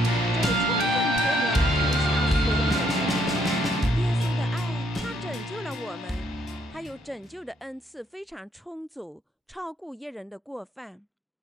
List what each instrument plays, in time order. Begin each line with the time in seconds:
Already playing: picked electric bass A#1, distorted electric guitar A#2 F3 A#3 D4 F4 A#4
0.05 distorted electric guitar A#3 D4 F4 A#4, ride
0.42 distorted electric guitar A#3 D4 F4 A#4, lead electric guitar F5, snare, ride
0.80 distorted electric guitar A#3 D4 F4 A#4, lead electric guitar G5, ride
1.18 distorted electric guitar A#2 F3 D4 F4 A#4, ride
1.22 distorted electric guitar A#3
1.54 distorted electric guitar D2 A2 D3 A3 C4 F4, picked electric bass D2, lead electric guitar F5, kick, ride
1.93 distorted electric guitar D3 A3 C4 F4, ride
2.31 distorted electric guitar D3 A3 C4 F4, kick, ride
2.70 distorted electric guitar D3 A3 C4 F4, snare
2.89 snare
3.07 distorted electric guitar D3 A3 C4 F4, snare
3.27 snare
3.44 distorted electric guitar D3 A3 C4 F4, snare
3.48 distorted electric guitar D2 A2
3.64 snare
3.81 picked electric bass A#1, distorted electric guitar A#2 F3 A#3 D4 F4 A#4, kick, closed hi-hat
4.20 distorted electric guitar A#3 D4 F4 A#4, closed hi-hat
4.57 clean electric guitar F4, closed hi-hat
4.95 distorted electric guitar A#2 F3 A#3 D4 F4 A#4, snare, closed hi-hat
5.33 distorted electric guitar A#3 D4 F4 A#4, closed hi-hat
5.71 distorted electric guitar A#3 D4 F4 A#4, closed hi-hat
6.09 picked electric bass D2, distorted electric guitar D2 A2 D3 A3 C4 F4, kick, closed hi-hat
6.47 distorted electric guitar D3 A3 C4 F4, closed hi-hat
6.85 picked electric bass A1, clean electric guitar C4, closed hi-hat
7.22 picked electric bass D2, distorted electric guitar D2 A2 D3 A3 C4 F4, snare, closed hi-hat
7.60 distorted electric guitar D3 A3 C4 F4, closed hi-hat
7.99 distorted electric guitar D3 A3 C4 F4, snare
8.18 floor tom